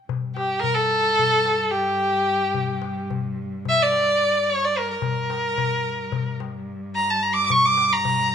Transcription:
0.08 5.03 G2 medium
0.08 darbuka dum medium
0.35 0.61 G4 medium
0.35 darbuka tek medium
0.59 0.76 A#4 medium
0.63 darbuka dum medium
0.74 1.72 A4 loud
1.19 darbuka dum medium
1.45 darbuka tek medium
1.70 3.03 G4 medium
2.54 darbuka dum medium
2.82 darbuka tek medium
3.10 darbuka dum medium
3.65 3.84 E5 loud
3.65 darbuka dum medium
3.82 4.51 D5 medium
3.92 darbuka tek medium
4.50 4.66 C#5 medium
4.64 4.79 D5 medium
4.77 4.90 A#4 medium
4.91 6.34 A#4 medium
5.02 8.35 G2 medium
5.02 darbuka dum loud
5.30 darbuka tek medium
5.58 darbuka dum medium
6.12 darbuka dum medium
6.40 darbuka tek medium
6.95 7.12 A#5 loud
7.10 7.24 A5 medium
7.23 7.35 A#5 medium
7.33 7.44 D6 loud
7.46 7.52 D6 medium
7.50 7.67 C#6 loud
7.50 darbuka dum loud
7.65 7.94 D6 loud
7.77 darbuka tek medium
7.92 8.35 A#5 loud
7.92 darbuka ka soft
8.05 darbuka dum medium

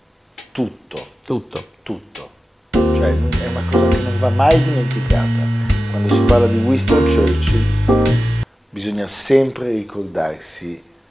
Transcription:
0.38 closed hi-hat soft
0.97 closed hi-hat soft
1.56 closed hi-hat soft
2.15 closed hi-hat soft
2.73 3.31 D#2 medium
2.73 3.09 A#3 soft
2.73 3.10 C4 soft
2.73 3.10 F4 soft
2.73 3.10 G4 soft
2.73 ride soft
3.32 3.90 F2 medium
3.32 hi-hat pedal soft
3.32 ride soft
3.72 3.90 A#3 soft
3.72 3.91 C4 soft
3.72 3.91 F4 soft
3.72 3.91 G4 medium
3.72 ride soft
3.91 4.49 G2 medium
3.91 ride soft
4.51 5.08 C3 medium
4.51 hi-hat pedal soft
4.51 ride soft
4.91 ride soft
5.10 5.67 A#2 medium
5.10 ride soft
5.69 6.27 G#2 medium
5.69 hi-hat pedal soft
5.69 ride soft
6.09 6.27 A#3 soft
6.09 6.27 C#4 soft
6.09 6.28 F4 soft
6.09 6.28 G4 medium
6.09 ride soft
6.29 6.86 G2 medium
6.29 ride soft
6.88 7.45 D#2 medium
6.88 7.24 A#3 soft
6.88 7.24 C#4 soft
6.88 7.24 F4 soft
6.88 7.25 A#4 medium
6.88 hi-hat pedal soft
6.88 ride soft
7.27 ride soft
7.47 8.04 G#1 medium
7.47 ride soft
7.88 8.05 A#3 medium
7.88 8.05 C4 medium
7.88 8.05 D#4 soft
7.88 8.05 G4 medium
8.05 8.43 A#1 medium
8.05 hi-hat pedal soft
8.05 ride soft

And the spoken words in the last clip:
tutto, tutto. tutto. Cioè, è una cosa che non va mai dimenticata. Quando si parla di Winston Churchill bisogna sempre ricordarsi